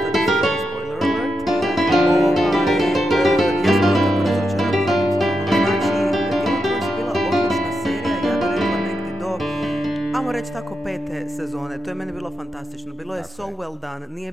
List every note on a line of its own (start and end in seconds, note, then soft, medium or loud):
0.00 1.84 A2 medium
0.00 1.84 G3 medium
0.00 1.85 A3 medium
0.00 0.12 E4 medium
0.00 0.12 G4 medium
0.14 0.28 E4 medium
0.14 0.27 A4 loud
0.28 0.42 G4 medium
0.28 0.43 A#4 medium
0.43 0.99 A4 medium
0.43 1.00 C#5 loud
1.01 1.44 C#4 medium
1.01 1.44 E4 medium
1.47 1.61 D4 medium
1.47 1.61 F4 medium
1.62 1.76 E4 medium
1.62 1.76 G4 medium
1.77 1.91 C#4 medium
1.77 1.91 E4 medium
1.87 3.60 D3 medium
1.87 3.61 F3 medium
1.87 3.62 A3 soft
1.92 2.33 D4 medium
1.92 2.34 F4 medium
2.36 2.50 F4 medium
2.36 2.50 A4 medium
2.52 2.65 E4 medium
2.52 2.65 G4 medium
2.67 2.80 G4 medium
2.67 2.79 A#4 medium
2.79 2.94 F4 medium
2.79 2.94 A4 medium
2.95 3.09 A4 medium
2.95 3.09 C5 medium
3.10 3.23 G4 medium
3.10 3.24 A#4 medium
3.25 3.38 E4 medium
3.25 3.38 G4 medium
3.39 3.65 F4 medium
3.39 3.66 A4 medium
3.64 5.46 G2 medium
3.64 5.46 G3 medium
3.64 4.26 A#3 soft
3.64 3.82 G4 medium
3.68 3.81 E4 medium
3.82 3.96 D4 medium
3.82 3.94 F4 medium
3.95 4.25 C4 medium
3.95 4.25 E4 medium
4.26 4.56 A#3 medium
4.26 4.56 D4 medium
4.59 4.73 A#3 medium
4.59 4.72 E4 medium
4.73 4.88 E4 medium
4.73 4.87 G4 medium
4.87 5.18 D4 medium
4.87 5.18 F4 medium
5.21 5.50 E4 medium
5.21 5.50 G4 medium
5.47 8.55 A2 medium
5.47 8.56 G3 soft
5.47 7.84 A3 soft
5.52 5.67 C#4 medium
5.52 5.66 E4 medium
5.67 5.82 E4 medium
5.67 5.81 G4 medium
5.81 6.13 D4 medium
5.81 6.13 F4 medium
6.13 6.30 E4 medium
6.13 6.30 G4 medium
6.31 6.47 D4 medium
6.31 6.45 F4 medium
6.46 6.63 C#4 medium
6.46 6.64 E4 medium
6.64 6.81 E4 medium
6.64 6.81 G4 medium
6.81 7.14 D4 medium
6.81 7.14 F4 medium
7.15 7.32 E4 medium
7.15 7.31 G4 medium
7.32 7.50 D4 soft
7.32 7.50 F4 medium
7.50 7.84 C#4 medium
7.50 7.85 E4 medium
7.85 8.03 A3 soft
7.85 8.04 C#4 medium
8.05 8.23 C#4 soft
8.05 8.23 E4 medium
8.23 8.41 A#3 soft
8.23 8.42 D4 medium
8.41 8.60 D4 soft
8.41 8.60 F4 medium
8.56 9.78 A2 medium
8.56 9.39 G3 soft
8.56 9.61 A3 soft
8.61 9.80 C#4 soft
8.61 9.80 E4 medium
9.40 13.20 D3 medium
9.62 13.43 A3 soft
9.84 13.65 D4 medium